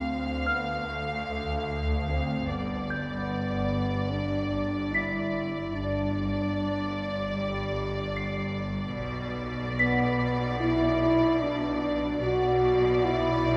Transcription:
0.00 2.45 D2 soft
0.00 2.45 D2 medium
0.00 2.45 D2 soft
0.00 0.44 C4 soft
0.00 2.45 F5 soft
0.46 0.87 B3 soft
0.46 2.86 F6 soft
0.86 2.08 A3 soft
2.09 2.49 C4 soft
2.48 5.72 G1 soft
2.48 5.73 G1 medium
2.48 5.72 G2 soft
2.48 4.11 B3 soft
2.48 5.69 D5 soft
2.90 5.29 G6 soft
4.11 4.92 D4 soft
4.93 5.73 E4 soft
4.93 7.32 B6 soft
5.73 8.94 G1 soft
5.73 8.94 G1 medium
5.73 8.94 G2 soft
5.73 7.18 D4 medium
5.73 8.93 D5 soft
7.35 8.54 G3 soft
8.16 10.56 C7 soft
8.96 12.21 B1 medium
8.96 12.18 B1 soft
8.96 12.18 B2 soft
8.96 12.18 D5 soft
9.78 10.55 B3 medium
9.78 12.18 B6 soft
10.60 11.41 E4 medium
11.40 12.22 D4 medium
12.21 13.56 B1 soft
12.21 13.56 B1 medium
12.21 13.56 B2 medium
12.21 13.01 F#4 medium
12.21 13.56 D5 soft
13.03 13.56 E4 medium

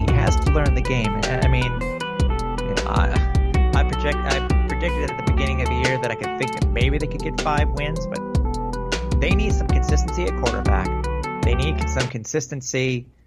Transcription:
0.08 0.26 A2 loud
0.08 0.24 F#4 medium
0.08 kick loud
0.08 closed hi-hat medium
0.27 0.46 D2 loud
0.27 0.43 A4 medium
0.27 kick loud
0.27 closed hi-hat medium
0.27 open hi-hat medium
0.32 closed hi-hat medium
0.37 closed hi-hat medium
0.42 closed hi-hat soft
0.46 0.65 E1 loud
0.46 3.51 E3 medium
0.46 3.51 G3 medium
0.46 5.04 B3 medium
0.46 3.51 G4 loud
0.46 0.83 G4 loud
0.46 kick loud
0.46 closed hi-hat medium
0.66 1.39 E1 loud
0.66 kick loud
0.66 closed hi-hat medium
0.85 1.01 B4 medium
0.85 closed hi-hat medium
1.04 1.20 A4 medium
1.04 closed hi-hat medium
1.23 1.39 G4 medium
1.23 snare loud
1.23 clap loud
1.23 closed hi-hat medium
1.42 1.89 E1 loud
1.42 1.58 A4 medium
1.42 kick loud
1.42 closed hi-hat medium
1.61 1.77 B4 medium
1.61 closed hi-hat medium
1.81 1.97 C5 medium
1.81 open hi-hat medium
2.00 2.28 B4 loud
2.00 closed hi-hat medium
2.20 2.79 E1 loud
2.20 kick loud
2.20 closed hi-hat medium
2.30 2.56 A4 medium
2.39 closed hi-hat medium
2.58 3.12 B4 medium
2.58 closed hi-hat medium
2.77 2.95 B1 loud
2.77 snare loud
2.77 clap loud
2.77 closed hi-hat medium
2.96 3.15 E1 loud
2.96 kick loud
2.96 closed hi-hat medium
3.16 3.34 E1 loud
3.16 3.52 G4 medium
3.16 kick loud
3.16 closed hi-hat medium
3.35 3.53 E1 loud
3.35 kick loud
3.35 closed hi-hat medium
3.54 3.73 B1 loud
3.54 5.06 D3 medium
3.54 6.59 F#3 medium
3.54 5.06 F#4 medium
3.54 3.90 F#4 loud
3.54 kick loud
3.54 closed hi-hat medium
3.73 4.47 B1 loud
3.73 kick medium
3.73 closed hi-hat medium
3.93 4.08 A4 medium
3.93 closed hi-hat medium
4.12 4.28 G4 medium
4.12 closed hi-hat medium
4.31 4.46 F#4 loud
4.31 snare loud
4.31 clap loud
4.31 closed hi-hat medium
4.50 5.06 B1 loud
4.50 4.66 G4 medium
4.50 kick loud
4.50 closed hi-hat medium
4.70 4.85 A4 medium
4.70 closed hi-hat medium
4.88 5.04 B4 medium
4.88 open hi-hat medium
5.08 6.60 D3 medium
5.08 6.60 A3 medium
5.08 6.60 F#4 medium
5.08 5.36 A4 medium
5.08 closed hi-hat medium
5.27 5.83 D2 loud
5.27 kick loud
5.27 closed hi-hat medium
5.37 5.64 G4 medium
5.47 closed hi-hat medium
5.65 6.20 A4 medium
5.65 closed hi-hat medium
5.85 snare loud
5.85 clap loud
5.85 closed hi-hat medium
6.04 closed hi-hat medium
6.24 6.39 F#4 medium
6.24 closed hi-hat medium
6.42 6.58 A4 medium
6.42 closed hi-hat medium
6.42 open hi-hat medium
6.48 closed hi-hat medium
6.53 closed hi-hat medium
6.57 closed hi-hat soft
6.62 6.80 E1 loud
6.62 9.66 E3 medium
6.62 9.66 G3 medium
6.62 11.19 B3 medium
6.62 9.66 G4 medium
6.62 6.98 G4 loud
6.62 kick loud
6.62 closed hi-hat medium
6.81 7.55 E1 loud
6.81 kick medium
6.81 closed hi-hat medium
7.00 7.16 B4 medium
7.00 closed hi-hat medium
7.20 7.35 A4 medium
7.20 closed hi-hat medium
7.39 7.54 G4 medium
7.39 snare loud
7.39 clap medium
7.39 closed hi-hat medium
7.58 8.05 E1 loud
7.58 7.73 A4 medium
7.58 kick loud
7.58 closed hi-hat medium
7.77 7.93 B4 medium
7.77 closed hi-hat medium
7.96 8.12 C5 medium
7.96 closed hi-hat medium
8.16 8.43 B4 loud
8.16 closed hi-hat medium
8.35 8.94 E1 loud
8.35 kick medium
8.35 closed hi-hat medium
8.45 8.72 A4 medium
8.54 closed hi-hat medium
8.73 9.28 B4 medium
8.73 closed hi-hat medium
8.93 9.11 B1 loud
8.93 snare loud
8.93 clap medium
8.93 closed hi-hat medium
9.11 9.30 E1 loud
9.11 kick loud
9.11 closed hi-hat medium
9.31 9.49 E1 loud
9.31 9.67 G4 medium
9.31 kick medium
9.31 closed hi-hat medium
9.50 9.69 E1 loud
9.50 kick medium
9.50 closed hi-hat medium
9.69 9.88 B1 loud
9.69 12.10 D3 medium
9.69 12.10 F#3 medium
9.69 12.10 F#4 medium
9.69 10.06 F#4 loud
9.69 kick loud
9.69 closed hi-hat medium
9.89 10.63 B1 loud
9.89 kick loud
9.89 closed hi-hat medium
10.08 10.24 A4 medium
10.08 closed hi-hat medium
10.27 10.43 G4 medium
10.27 closed hi-hat medium
10.46 10.62 F#4 medium
10.46 snare loud
10.46 clap medium
10.46 closed hi-hat medium
10.65 11.21 B1 loud
10.65 10.81 G4 medium
10.65 kick loud
10.65 closed hi-hat medium
10.85 11.01 A4 medium
10.85 closed hi-hat medium
11.04 11.19 B4 medium
11.04 closed hi-hat medium
11.23 12.10 A3 medium
11.23 11.51 A4 medium
11.23 closed hi-hat medium
11.43 11.98 D2 loud
11.43 kick loud
11.43 closed hi-hat medium
11.53 11.79 G4 medium
11.62 closed hi-hat medium
11.81 12.10 A4 medium
11.81 closed hi-hat medium
12.00 snare loud
12.00 clap medium
12.00 closed hi-hat medium

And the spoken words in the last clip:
He has to learn the game. I mean, you know, I I project I predicted at the beginning of the year that I could think that maybe they could get five wins, but they need some consistency at quarterback. They need some consistency